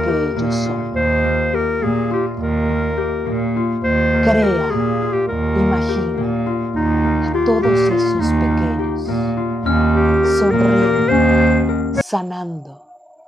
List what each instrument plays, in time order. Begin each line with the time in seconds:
Already playing: cello D#2, harp A#3 F4, clarinet A#4
0.08 harp G4
0.36 cello A#2, harp A#3
0.66 harp F4
0.95 cello D#2, clarinet C5
1.24 harp A#3
1.53 harp G4, clarinet A#4
1.82 cello A#2, harp A#3, clarinet G#4
2.11 harp F4, clarinet G4
2.39 cello D#2, clarinet A#4
2.69 harp A#3
2.97 harp G4
3.26 cello A#2, harp A#3
3.56 harp F4
3.84 cello D#2, clarinet C5
4.14 harp A#3
4.43 harp G4, clarinet A#4
4.70 cello A#2, harp A#3, clarinet G#4
5.02 harp F4
5.13 clarinet G4
5.28 cello D#2, clarinet A#4
5.59 harp A#3
5.89 harp G4
6.16 cello A#2, harp A#3
6.46 harp F4
6.75 cello D#2, clarinet D#4
7.05 harp A#3
7.34 clarinet F4, harp G4
7.62 cello A#2, harp A#3, clarinet G4
7.91 clarinet F4, harp F4
8.19 cello D#2, clarinet D#4
8.50 harp A#3
8.79 harp G4
9.07 cello A#2, harp A#3
9.37 harp F4
9.65 cello D#2, harp C#4, glockenspiel F6
9.94 clarinet G4
10.24 harp A#4
10.51 cello A#2, harp A#3, clarinet A#4
10.82 harp G4
11.09 cello D#2, harp C#4, clarinet C5
11.69 harp A#4
11.96 cello A#2, harp A#3, clarinet C#5